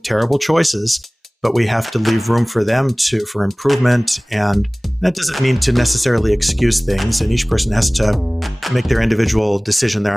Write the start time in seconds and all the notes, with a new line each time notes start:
0.22 closed hi-hat
0.33 closed hi-hat
0.63 closed hi-hat
1.04 closed hi-hat
1.25 closed hi-hat
1.45 closed hi-hat
1.55 closed hi-hat
1.86 clap, closed hi-hat
2.07 clap, closed hi-hat
2.38 closed hi-hat
2.68 closed hi-hat
2.89 closed hi-hat
3.20 closed hi-hat
3.51 closed hi-hat
3.61 closed hi-hat
3.71 clap
3.92 closed hi-hat
4.33 closed hi-hat
4.53 kick, closed hi-hat
4.74 closed hi-hat
4.84 kick, closed hi-hat
5.15 closed hi-hat
5.36 clap, closed hi-hat
5.56 kick
5.66 closed hi-hat
5.77 kick, snare
6.18 E1, kick, closed hi-hat
6.49 E1, kick, closed hi-hat
6.59 E1
6.79 closed hi-hat
6.90 closed hi-hat
7.00 E2, clap
7.10 E1
7.21 E1, kick, closed hi-hat
7.51 E1, kick
7.61 closed hi-hat
7.82 E1, kick, closed hi-hat
8.03 closed hi-hat
8.13 E2, kick, closed hi-hat
8.44 F#1, clap, closed hi-hat
8.64 clap, closed hi-hat
8.85 E1, kick
8.95 closed hi-hat
9.26 E1, kick, open hi-hat